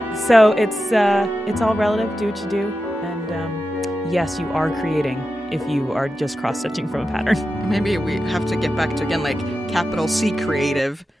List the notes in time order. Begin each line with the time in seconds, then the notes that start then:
Already playing: D2 B3 F#4 D5
0.01 E4 G4 B4
0.40 B3 D4 F#4 C#5 D5
0.77 F#4 D5
1.14 B3 F#4 A4 D5
1.51 E2 G3 E4 B4
1.95 C#4 G4 C#5
2.39 E4 G4
2.82 C#4 G4 A4 C#5
3.25 F#2 C#4 A#4
3.72 C#4 F#4 A#4
4.19 B1 C#4 F#4 B4
4.68 D4 F#4 B4
5.14 B3 D5
5.59 D4 F#4 B4 C#5
6.03 B3 D5
6.48 D4 F#4 B4 E5
6.91 D2 A3 F#4 D5
7.13 F#4
7.32 G3 D4
7.53 A2
7.70 D2 F#3 A4
7.92 F#4
8.10 A3 D4
8.33 A2
8.50 D2 B3
8.72 F#4
8.89 C#4 D4
9.11 A2
9.29 F#2 B3 D5
9.51 F#4
9.68 A3 D4
9.89 F#3
10.08 F#2
10.28 F#4
10.47 D4
10.69 F#3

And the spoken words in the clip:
so it's uh it's all relative do what you do. And um yes you are creating if you are just cross stitching from a pattern. Maybe we have to get back to again like capital c creative